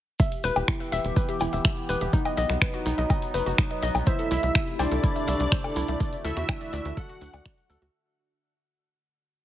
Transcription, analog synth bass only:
0, 0, Header, 1, 2, 480
1, 0, Start_track
1, 0, Key_signature, 1, "minor"
1, 0, Tempo, 483871
1, 195, Time_signature, 4, 2, 24, 8
1, 9368, End_track
2, 0, Start_track
2, 0, Title_t, "Analog synth bass"
2, 0, Program_c, 0, 38
2, 435, Note_on_c, 0, 28, 96
2, 510, Note_off_c, 0, 28, 0
2, 557, Note_on_c, 0, 28, 83
2, 630, Note_off_c, 0, 28, 0
2, 916, Note_on_c, 0, 28, 100
2, 991, Note_off_c, 0, 28, 0
2, 1036, Note_on_c, 0, 28, 84
2, 1110, Note_off_c, 0, 28, 0
2, 1396, Note_on_c, 0, 28, 94
2, 1471, Note_off_c, 0, 28, 0
2, 1517, Note_on_c, 0, 28, 83
2, 1591, Note_off_c, 0, 28, 0
2, 1876, Note_on_c, 0, 28, 99
2, 1951, Note_off_c, 0, 28, 0
2, 1997, Note_on_c, 0, 28, 78
2, 2071, Note_off_c, 0, 28, 0
2, 2356, Note_on_c, 0, 35, 97
2, 2431, Note_off_c, 0, 35, 0
2, 2477, Note_on_c, 0, 36, 81
2, 2551, Note_off_c, 0, 36, 0
2, 2836, Note_on_c, 0, 35, 101
2, 2911, Note_off_c, 0, 35, 0
2, 2957, Note_on_c, 0, 35, 86
2, 3031, Note_off_c, 0, 35, 0
2, 3315, Note_on_c, 0, 30, 97
2, 3390, Note_off_c, 0, 30, 0
2, 3437, Note_on_c, 0, 30, 87
2, 3510, Note_off_c, 0, 30, 0
2, 3795, Note_on_c, 0, 35, 100
2, 3871, Note_off_c, 0, 35, 0
2, 3917, Note_on_c, 0, 35, 83
2, 3990, Note_off_c, 0, 35, 0
2, 4275, Note_on_c, 0, 36, 96
2, 4351, Note_off_c, 0, 36, 0
2, 4397, Note_on_c, 0, 36, 80
2, 4470, Note_off_c, 0, 36, 0
2, 4756, Note_on_c, 0, 36, 98
2, 4831, Note_off_c, 0, 36, 0
2, 4876, Note_on_c, 0, 36, 84
2, 4950, Note_off_c, 0, 36, 0
2, 5236, Note_on_c, 0, 36, 94
2, 5311, Note_off_c, 0, 36, 0
2, 5357, Note_on_c, 0, 36, 83
2, 5430, Note_off_c, 0, 36, 0
2, 5715, Note_on_c, 0, 36, 97
2, 5791, Note_off_c, 0, 36, 0
2, 5837, Note_on_c, 0, 36, 82
2, 5910, Note_off_c, 0, 36, 0
2, 6196, Note_on_c, 0, 38, 96
2, 6271, Note_off_c, 0, 38, 0
2, 6317, Note_on_c, 0, 40, 77
2, 6391, Note_off_c, 0, 40, 0
2, 6676, Note_on_c, 0, 38, 102
2, 6751, Note_off_c, 0, 38, 0
2, 6796, Note_on_c, 0, 38, 87
2, 6870, Note_off_c, 0, 38, 0
2, 7155, Note_on_c, 0, 38, 96
2, 7231, Note_off_c, 0, 38, 0
2, 7276, Note_on_c, 0, 38, 83
2, 7350, Note_off_c, 0, 38, 0
2, 7636, Note_on_c, 0, 38, 102
2, 7711, Note_off_c, 0, 38, 0
2, 7756, Note_on_c, 0, 38, 82
2, 7830, Note_off_c, 0, 38, 0
2, 9368, End_track
0, 0, End_of_file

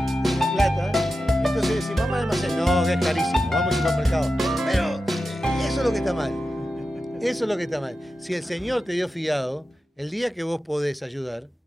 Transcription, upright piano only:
0, 0, Header, 1, 2, 480
1, 0, Start_track
1, 0, Key_signature, 0, "major"
1, 0, Tempo, 345423
1, 1788, Time_signature, 4, 2, 24, 8
1, 14450, End_track
2, 0, Start_track
2, 0, Title_t, "Upright piano"
2, 0, Program_c, 0, 0
2, 0, Note_on_c, 0, 79, 91
2, 567, Note_on_c, 0, 81, 92
2, 588, Note_off_c, 0, 79, 0
2, 817, Note_on_c, 0, 79, 94
2, 825, Note_off_c, 0, 81, 0
2, 1306, Note_on_c, 0, 76, 84
2, 1318, Note_off_c, 0, 79, 0
2, 1766, Note_off_c, 0, 76, 0
2, 1787, Note_on_c, 0, 76, 83
2, 2011, Note_off_c, 0, 76, 0
2, 2013, Note_on_c, 0, 74, 77
2, 2690, Note_off_c, 0, 74, 0
2, 3706, Note_on_c, 0, 77, 86
2, 4411, Note_on_c, 0, 79, 81
2, 4450, Note_off_c, 0, 77, 0
2, 4643, Note_off_c, 0, 79, 0
2, 4643, Note_on_c, 0, 81, 99
2, 4713, Note_off_c, 0, 81, 0
2, 4888, Note_on_c, 0, 77, 107
2, 5352, Note_on_c, 0, 76, 91
2, 5394, Note_off_c, 0, 77, 0
2, 6996, Note_off_c, 0, 76, 0
2, 7548, Note_on_c, 0, 79, 72
2, 13419, Note_off_c, 0, 79, 0
2, 14450, End_track
0, 0, End_of_file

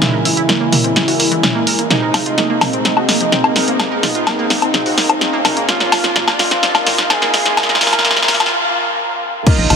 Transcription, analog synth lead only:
0, 0, Header, 1, 2, 480
1, 0, Start_track
1, 0, Tempo, 472441
1, 17, Time_signature, 4, 2, 24, 8
1, 9910, End_track
2, 0, Start_track
2, 0, Title_t, "Analog synth lead"
2, 0, Program_c, 0, 81
2, 0, Note_on_c, 0, 63, 99
2, 160, Note_off_c, 0, 63, 0
2, 256, Note_on_c, 0, 64, 106
2, 1841, Note_off_c, 0, 64, 0
2, 1937, Note_on_c, 0, 63, 102
2, 2657, Note_on_c, 0, 60, 104
2, 2672, Note_off_c, 0, 63, 0
2, 3281, Note_off_c, 0, 60, 0
2, 3376, Note_on_c, 0, 60, 101
2, 4001, Note_off_c, 0, 60, 0
2, 4097, Note_on_c, 0, 63, 106
2, 5681, Note_off_c, 0, 63, 0
2, 5777, Note_on_c, 0, 65, 113
2, 6401, Note_off_c, 0, 65, 0
2, 6499, Note_on_c, 0, 65, 103
2, 7122, Note_off_c, 0, 65, 0
2, 7218, Note_on_c, 0, 68, 107
2, 7842, Note_off_c, 0, 68, 0
2, 7938, Note_on_c, 0, 70, 100
2, 8657, Note_off_c, 0, 70, 0
2, 9616, Note_on_c, 0, 63, 110
2, 9910, Note_off_c, 0, 63, 0
2, 9910, End_track
0, 0, End_of_file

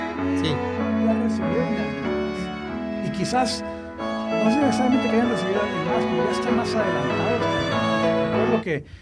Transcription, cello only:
0, 0, Header, 1, 2, 480
1, 0, Start_track
1, 0, Key_signature, 3, "major"
1, 0, Tempo, 620476
1, 136, Time_signature, 2, 2, 24, 8
1, 1579, Tempo, 644468
1, 3499, Tempo, 617284
1, 6623, End_track
2, 0, Start_track
2, 0, Title_t, "Cello"
2, 0, Program_c, 0, 42
2, 0, Note_on_c, 0, 64, 65
2, 134, Note_off_c, 0, 64, 0
2, 139, Note_on_c, 0, 61, 75
2, 364, Note_off_c, 0, 61, 0
2, 368, Note_on_c, 0, 59, 72
2, 598, Note_on_c, 0, 57, 70
2, 610, Note_off_c, 0, 59, 0
2, 1084, Note_off_c, 0, 57, 0
2, 1088, Note_on_c, 0, 52, 74
2, 1317, Note_off_c, 0, 52, 0
2, 1322, Note_on_c, 0, 56, 65
2, 1384, Note_off_c, 0, 56, 0
2, 1566, Note_on_c, 0, 57, 65
2, 1626, Note_off_c, 0, 57, 0
2, 1812, Note_on_c, 0, 54, 57
2, 1872, Note_off_c, 0, 54, 0
2, 2056, Note_on_c, 0, 56, 57
2, 2774, Note_off_c, 0, 56, 0
2, 3034, Note_on_c, 0, 57, 46
2, 3950, Note_off_c, 0, 57, 0
2, 3974, Note_on_c, 0, 59, 56
2, 4925, Note_off_c, 0, 59, 0
2, 4950, Note_on_c, 0, 52, 63
2, 6623, Note_off_c, 0, 52, 0
2, 6623, End_track
0, 0, End_of_file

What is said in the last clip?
Sí, ya recibieron de alguien más y quizás no es necesariamente que hayan recibido de alguien más, pero ya están más adelantados que alguien más. Recuerdo que